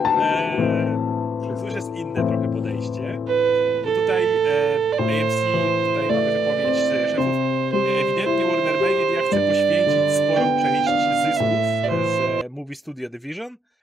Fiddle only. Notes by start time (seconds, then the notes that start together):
3.27 B4
3.86 A4
4.92 D5
4.98 C5
6.09 D5
7.17 C5
7.72 C5
8.26 C5
9.32 D5
10.37 G5
10.87 F5
11.37 E5
11.83 D5
11.88 C5